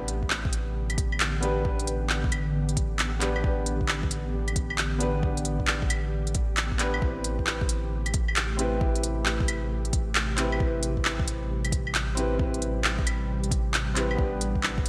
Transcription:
Already playing: A1 D3 B3 D4 G4 B4
0.08 closed hi-hat
0.23 kick
0.30 clap
0.45 kick
0.53 closed hi-hat
0.90 closed hi-hat, claves
0.98 kick, closed hi-hat
1.12 claves
1.20 clap, closed hi-hat
1.40 B3 D4 G4, closed hi-hat
1.44 B4
1.61 B3 D4, kick
1.66 G4 B4
1.79 closed hi-hat
1.87 closed hi-hat
2.10 clap
2.24 kick
2.32 closed hi-hat, claves
2.69 closed hi-hat
2.77 kick, closed hi-hat
2.99 clap, closed hi-hat
3.19 B3 D4 G4 B4, clap, closed hi-hat
3.36 claves
3.40 B3 D4, kick
3.45 G4 B4
3.66 closed hi-hat
3.81 kick
3.88 clap
4.03 kick
4.11 closed hi-hat
4.48 closed hi-hat, claves
4.56 kick, closed hi-hat
4.70 claves
4.78 clap, closed hi-hat
4.98 B3 D4 G4, closed hi-hat
5.02 B4
5.19 B3 D4
5.23 G4 B4, kick
5.37 closed hi-hat
5.45 closed hi-hat
5.60 kick
5.67 clap
5.82 kick
5.90 closed hi-hat, claves
6.27 closed hi-hat
6.35 kick, closed hi-hat
6.57 clap, closed hi-hat
6.72 kick
6.78 B3 D4 G4, clap, closed hi-hat
6.82 B4
6.94 C4, claves
7.01 A1 C3 A3 E4 G4, kick
7.06 B4
7.24 closed hi-hat
7.39 kick
7.47 clap
7.61 kick
7.69 closed hi-hat
8.06 closed hi-hat, claves
8.14 kick, closed hi-hat
8.28 claves
8.36 clap, closed hi-hat
8.57 C4 E4 G4, closed hi-hat
8.61 B4
8.77 C4 E4, kick
8.83 G4 B4
8.95 closed hi-hat
9.03 closed hi-hat
9.26 clap
9.40 kick
9.48 closed hi-hat, claves
9.85 closed hi-hat
9.93 kick, closed hi-hat
10.15 clap, closed hi-hat
10.36 C4 E4 G4, clap, closed hi-hat
10.40 B4
10.52 claves
10.57 C4 E4, kick
10.61 G3 G4 B4
10.83 closed hi-hat
10.97 kick
11.05 clap
11.20 kick
11.28 closed hi-hat
11.65 closed hi-hat, claves
11.72 kick, closed hi-hat
11.87 claves
11.95 clap, closed hi-hat
12.15 C4 E4 G4, closed hi-hat
12.19 B4
12.35 C4 E4
12.39 G4, kick
12.43 B4
12.54 closed hi-hat
12.62 closed hi-hat
12.84 clap
12.99 kick
13.07 closed hi-hat, claves
13.44 closed hi-hat
13.51 kick, closed hi-hat
13.74 clap, closed hi-hat
13.94 C4 E4 G4, clap, closed hi-hat
13.98 B4
14.11 claves
14.15 A1 B3 D4, kick
14.19 D3 B3 G4 B4
14.41 closed hi-hat
14.55 kick
14.63 clap
14.78 kick

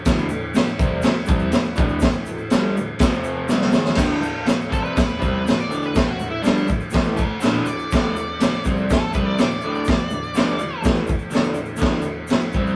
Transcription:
0.05 D2 A2 D3, kick, snare, crash, shaker
0.18 shaker
0.29 D2 A2, shaker
0.54 D2 A2, snare, crash, shaker
0.67 shaker
0.79 C3 G3 C4, kick, shaker
1.02 D2 A2, snare, crash, shaker
1.26 C3 G3 C4, kick, shaker
1.39 shaker
1.52 D2 A2, snare, crash, shaker
1.65 shaker
1.75 D2 A2 D3, kick, shaker
1.89 shaker
2.00 D2 A2, kick, snare, crash, shaker
2.13 shaker
2.26 D2 A2, shaker
2.38 shaker
2.50 G2 D3 G3, snare, crash, shaker
2.77 D2 A2, shaker
2.99 F2 C3 F3, kick, snare, crash, shaker
3.13 shaker
3.24 shaker
3.48 C3 G3 C4, snare, shaker
3.61 snare
3.71 G#2 D#3 G#3, snare, shaker
3.85 snare, shaker
3.95 D2 A2 D3, kick, snare, crash, shaker
4.21 D2 A2, shaker
4.46 D2 A2, snare, crash, shaker
4.61 shaker
4.69 C3 G3 C4 A4, kick, shaker
4.85 B4, shaker
4.96 D2 A2, kick, snare, crash, shaker
5.09 shaker
5.19 C3 G3 C4, kick, shaker
5.45 D2 A2, snare, crash, shaker
5.60 D5, shaker
5.68 D2 A2 D3, shaker
5.82 B4, shaker
5.94 D2 A2, kick, snare, crash, shaker
6.07 F#4
6.19 D2 A2, shaker
6.30 E4
6.42 G2 D3 G3 D4, snare, crash, shaker
6.57 shaker
6.66 D2 A2, kick, shaker
6.80 shaker
6.90 A2 E3 A3, crash, shaker
6.94 kick, snare
7.04 shaker
7.16 F#4 D5, muted overdriven electric guitar stroke, kick, shaker
7.41 D2 A2 D3 D5 F5, snare, crash, shaker
7.54 shaker
7.66 D2 A2 D5, shaker
7.79 shaker
7.91 D2 A2 D3, kick, snare, crash, shaker
8.15 D2 A2, shaker
8.40 D2 A2, snare, crash, shaker
8.53 shaker
8.64 C3 G3 C4, kick, shaker
8.77 shaker
8.90 D2 A2 A4, kick, snare, crash, shaker
9.13 C3 G3 C4 B4, kick, shaker
9.26 D5
9.38 D2 A2 D5, snare, crash, shaker
9.51 shaker
9.61 D2 A2 D3, shaker
9.75 shaker
9.85 D2 A2, kick, crash, shaker
9.89 snare
9.98 shaker
10.10 D2 A2, shaker
10.24 shaker
10.34 G2 D3 G3, snare, crash, shaker
10.48 shaker
10.59 D2 A2, shaker
10.82 A2 E3 A3, kick, snare, crash, shaker
10.95 shaker
11.07 muted overdriven electric guitar stroke, kick, shaker
11.19 shaker
11.30 D2 A2 D3, crash, shaker
11.35 snare
11.44 shaker
11.54 D2 A2, shaker
11.65 shaker
11.76 D2 A2 D3, shaker
11.82 kick, snare, crash
12.02 D2 A2, shaker
12.27 D2 A2, snare, crash, shaker
12.40 shaker
12.52 C3 G3 C4, kick, shaker
12.66 shaker

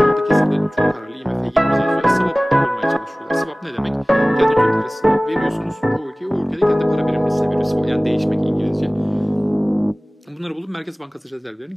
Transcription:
0.00 F#1 D#3 B3 G#4
0.30 G#1 D#3 B3 G#4
0.77 G#1 D#3 B3 G#4
1.25 B1
1.56 C#2 E3 C#4 G#4 E5
2.04 B1 E3 C#4 G#4 B4
2.36 C#5
2.51 C#2 E3 C#4 G#4 B4
2.83 E3 C#4 G#4
3.30 E3 C#4 G#4
3.78 C#2
4.09 A1 C#3 B3 A4 C#5
4.41 A4
4.56 A1 C#3 B3 A4 B4
5.04 G#1 C#3 B3 A4
5.35 A1 C#3 B3 A4
5.83 A1 C#3 B3 A4
6.30 F#1
6.61 G#1 D#3 B3 G#4

